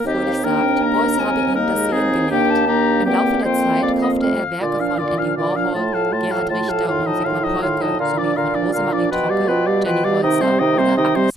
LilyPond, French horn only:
\new Staff \with { instrumentName = "French horn" } { \clef bass \time 3/4 \key aes \lydian \tempo 4 = 160 c'4 bes8 c'8 bes8 bes8 | c'8 c'8 bes8 aes8 c'4 | \key bes \major bes4 bes4 bes4 | bes4 bes4 a8 r8 |
d8 f8 d8 f8 d8 f8 | a8 f8 a8 f8 a8 f8 | ees8 f8 ees8 f8 ees8 f8 | d8 f8 d8 f8 d8 f8 |
f8 g8 f8 g8 f8 g8 | ees8 g8 ees8 g8 ees8 g8 | }